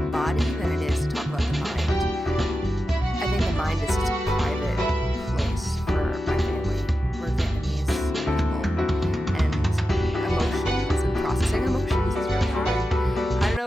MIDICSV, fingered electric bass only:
0, 0, Header, 1, 2, 480
1, 0, Start_track
1, 0, Key_signature, 1, "minor"
1, 0, Tempo, 500835
1, 1813, Time_signature, 4, 2, 24, 8
1, 13004, End_track
2, 0, Start_track
2, 0, Title_t, "Fingered electric bass"
2, 0, Program_c, 0, 33
2, 253, Note_on_c, 0, 38, 91
2, 427, Note_off_c, 0, 38, 0
2, 606, Note_on_c, 0, 40, 79
2, 780, Note_off_c, 0, 40, 0
2, 965, Note_on_c, 0, 50, 91
2, 1051, Note_off_c, 0, 50, 0
2, 1207, Note_on_c, 0, 50, 90
2, 1292, Note_off_c, 0, 50, 0
2, 1445, Note_on_c, 0, 50, 103
2, 1531, Note_off_c, 0, 50, 0
2, 1681, Note_on_c, 0, 39, 74
2, 1769, Note_off_c, 0, 39, 0
2, 1806, Note_on_c, 0, 28, 96
2, 1980, Note_off_c, 0, 28, 0
2, 2165, Note_on_c, 0, 28, 90
2, 2342, Note_off_c, 0, 28, 0
2, 2515, Note_on_c, 0, 31, 79
2, 2693, Note_off_c, 0, 31, 0
2, 2891, Note_on_c, 0, 35, 89
2, 2974, Note_off_c, 0, 35, 0
2, 3126, Note_on_c, 0, 35, 84
2, 3211, Note_off_c, 0, 35, 0
2, 3251, Note_on_c, 0, 31, 91
2, 3422, Note_off_c, 0, 31, 0
2, 3485, Note_on_c, 0, 30, 90
2, 3658, Note_off_c, 0, 30, 0
2, 3731, Note_on_c, 0, 31, 96
2, 3903, Note_off_c, 0, 31, 0
2, 4090, Note_on_c, 0, 31, 96
2, 4264, Note_off_c, 0, 31, 0
2, 4447, Note_on_c, 0, 33, 78
2, 4619, Note_off_c, 0, 33, 0
2, 4813, Note_on_c, 0, 35, 86
2, 4895, Note_off_c, 0, 35, 0
2, 5055, Note_on_c, 0, 35, 83
2, 5136, Note_off_c, 0, 35, 0
2, 5163, Note_on_c, 0, 31, 92
2, 5337, Note_off_c, 0, 31, 0
2, 5406, Note_on_c, 0, 27, 85
2, 5578, Note_off_c, 0, 27, 0
2, 5640, Note_on_c, 0, 28, 95
2, 5815, Note_off_c, 0, 28, 0
2, 6007, Note_on_c, 0, 28, 92
2, 6182, Note_off_c, 0, 28, 0
2, 6366, Note_on_c, 0, 31, 97
2, 6538, Note_off_c, 0, 31, 0
2, 6734, Note_on_c, 0, 35, 86
2, 6815, Note_off_c, 0, 35, 0
2, 6965, Note_on_c, 0, 35, 83
2, 7049, Note_off_c, 0, 35, 0
2, 7078, Note_on_c, 0, 31, 95
2, 7253, Note_off_c, 0, 31, 0
2, 7319, Note_on_c, 0, 37, 84
2, 7558, Note_off_c, 0, 37, 0
2, 7558, Note_on_c, 0, 38, 109
2, 7732, Note_off_c, 0, 38, 0
2, 7926, Note_on_c, 0, 38, 99
2, 8100, Note_off_c, 0, 38, 0
2, 8280, Note_on_c, 0, 40, 78
2, 8454, Note_off_c, 0, 40, 0
2, 8649, Note_on_c, 0, 42, 89
2, 8732, Note_off_c, 0, 42, 0
2, 8895, Note_on_c, 0, 42, 98
2, 8975, Note_off_c, 0, 42, 0
2, 8999, Note_on_c, 0, 38, 97
2, 9249, Note_off_c, 0, 38, 0
2, 9249, Note_on_c, 0, 39, 87
2, 9420, Note_off_c, 0, 39, 0
2, 9483, Note_on_c, 0, 28, 103
2, 9656, Note_off_c, 0, 28, 0
2, 9855, Note_on_c, 0, 28, 98
2, 10026, Note_off_c, 0, 28, 0
2, 10209, Note_on_c, 0, 31, 88
2, 10380, Note_off_c, 0, 31, 0
2, 10581, Note_on_c, 0, 35, 95
2, 10659, Note_off_c, 0, 35, 0
2, 10826, Note_on_c, 0, 35, 86
2, 10903, Note_off_c, 0, 35, 0
2, 10932, Note_on_c, 0, 31, 95
2, 11102, Note_off_c, 0, 31, 0
2, 11170, Note_on_c, 0, 30, 83
2, 11340, Note_off_c, 0, 30, 0
2, 11410, Note_on_c, 0, 31, 105
2, 11581, Note_off_c, 0, 31, 0
2, 11779, Note_on_c, 0, 31, 103
2, 11949, Note_off_c, 0, 31, 0
2, 12139, Note_on_c, 0, 33, 83
2, 12306, Note_off_c, 0, 33, 0
2, 12508, Note_on_c, 0, 35, 87
2, 12584, Note_off_c, 0, 35, 0
2, 12748, Note_on_c, 0, 35, 77
2, 12825, Note_off_c, 0, 35, 0
2, 12856, Note_on_c, 0, 31, 95
2, 13004, Note_off_c, 0, 31, 0
2, 13004, End_track
0, 0, End_of_file